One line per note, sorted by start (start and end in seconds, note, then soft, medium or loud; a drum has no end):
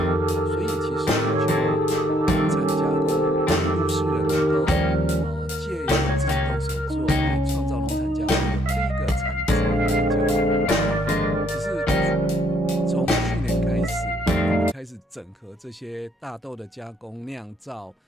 0.00 0.11 F2 medium
0.00 1.04 F2 medium
0.00 0.11 D#3 medium
0.00 4.64 D#3 medium
0.00 0.11 A3 medium
0.00 0.11 C4 medium
0.00 4.64 G4 soft
0.00 4.24 A4 medium
0.00 1.24 A#4 loud
0.28 closed hi-hat medium
0.68 closed hi-hat medium
1.07 2.24 A2 medium
1.07 1.32 D#3 soft
1.07 1.32 A3 soft
1.07 1.31 C4 medium
1.07 snare loud
1.07 closed hi-hat medium
1.30 1.67 C#5 medium
1.48 1.72 F2 medium
1.48 1.72 D#3 medium
1.48 1.73 A3 medium
1.48 1.73 C4 medium
1.48 closed hi-hat medium
1.69 2.07 G#4 medium
1.88 snare soft
1.88 closed hi-hat medium
2.09 2.47 D#4 medium
2.28 2.52 F2 medium
2.28 3.44 G2 medium
2.28 2.52 D#3 medium
2.28 2.52 A3 medium
2.28 2.53 C4 medium
2.28 kick medium
2.28 closed hi-hat medium
2.50 3.07 C#4 medium
2.68 closed hi-hat medium
3.08 3.48 C4 medium
3.08 closed hi-hat medium
3.47 4.65 F2 medium
3.47 3.73 D#3 soft
3.47 3.72 A3 soft
3.47 3.71 C4 soft
3.47 snare loud
3.47 closed hi-hat medium
3.89 closed hi-hat medium
4.25 4.29 A4 medium
4.29 6.05 A#4 loud
4.29 snare soft
4.29 closed hi-hat medium
4.67 5.85 D#2 medium
4.67 4.92 D#3 medium
4.67 5.22 F3 medium
4.67 5.22 G3 soft
4.67 4.92 A#3 medium
4.67 4.92 C#4 medium
4.67 4.92 G4 medium
4.67 kick loud
4.67 closed hi-hat medium
4.71 5.23 C#4 medium
5.09 closed hi-hat medium
5.49 closed hi-hat medium
5.88 7.05 C#2 medium
5.88 6.13 A#3 soft
5.88 6.13 C#4 medium
5.88 6.12 G4 soft
5.88 snare loud
5.88 closed hi-hat medium
6.09 6.47 C#5 medium
6.27 6.52 D#3 medium
6.27 6.53 A#3 medium
6.27 6.53 C#4 medium
6.27 6.53 G4 medium
6.27 closed hi-hat medium
6.49 6.87 A#4 medium
6.69 closed hi-hat medium
6.90 7.28 D#4 medium
7.08 8.25 C#2 medium
7.08 7.32 D#3 medium
7.08 7.33 A#3 medium
7.08 7.33 C#4 medium
7.08 7.33 G4 medium
7.08 kick medium
7.08 closed hi-hat medium
7.30 7.87 C#4 medium
7.49 closed hi-hat medium
7.88 8.28 D#4 loud
7.88 closed hi-hat medium
8.28 9.45 C2 loud
8.28 8.53 A#3 soft
8.28 8.53 C#4 soft
8.28 8.52 G4 medium
8.28 snare loud
8.28 closed hi-hat medium
8.66 8.70 E5 medium
8.66 closed hi-hat medium
8.70 8.88 F5 medium
8.90 9.08 D#5 medium
9.08 9.29 F5 medium
9.08 kick medium
9.08 closed hi-hat medium
9.26 9.30 E5 medium
9.31 9.48 F5 medium
9.48 10.64 A#1 medium
9.48 9.72 A#2 medium
9.48 10.64 D3 medium
9.48 9.73 F3 medium
9.48 9.73 G#3 medium
9.48 10.65 G#3 medium
9.48 10.65 C4 medium
9.48 9.73 D4 medium
9.48 9.68 C#5 medium
9.48 kick loud
9.48 closed hi-hat medium
9.71 9.88 F5 medium
9.85 9.89 E5 medium
9.85 closed hi-hat medium
9.90 10.08 F5 loud
10.10 10.28 C#5 medium
10.28 10.67 F5 medium
10.28 closed hi-hat medium
10.68 11.84 G#1 medium
10.68 10.93 F3 soft
10.68 10.93 G#3 soft
10.68 10.92 D4 medium
10.68 12.24 A#4 medium
10.68 11.85 D5 medium
10.68 snare loud
10.68 closed hi-hat medium
11.07 11.31 A#2 medium
11.07 11.44 D3 soft
11.07 11.32 F3 medium
11.07 11.44 G#3 soft
11.07 11.33 G#3 medium
11.07 11.44 C4 medium
11.07 11.33 D4 medium
11.07 closed hi-hat medium
11.48 closed hi-hat medium
11.87 13.04 G1 medium
11.87 12.11 D#3 medium
11.87 13.04 F3 medium
11.87 13.04 G3 medium
11.87 12.12 A#3 medium
11.87 12.12 C#4 medium
11.87 13.05 C#4 medium
11.87 12.12 G4 medium
11.87 kick medium
11.87 closed hi-hat medium
12.29 closed hi-hat medium
12.69 closed hi-hat medium
13.08 14.24 A#1 medium
13.08 13.33 A#3 medium
13.08 13.32 C#4 medium
13.08 13.32 G4 medium
13.08 snare loud
13.08 closed hi-hat medium
13.48 13.84 F3 soft
13.48 13.84 G3 soft
13.48 13.84 C#4 soft
13.48 closed hi-hat medium
13.83 13.88 E5 medium
13.88 14.72 F5 loud
13.88 closed hi-hat medium
14.26 14.72 F2 medium
14.26 14.52 F2 medium
14.26 14.52 D#3 medium
14.26 14.72 G3 medium
14.26 14.72 A3 soft
14.26 14.52 A3 medium
14.26 14.52 C4 medium
14.26 14.72 D#4 medium
14.26 kick loud
14.26 closed hi-hat medium
14.68 closed hi-hat medium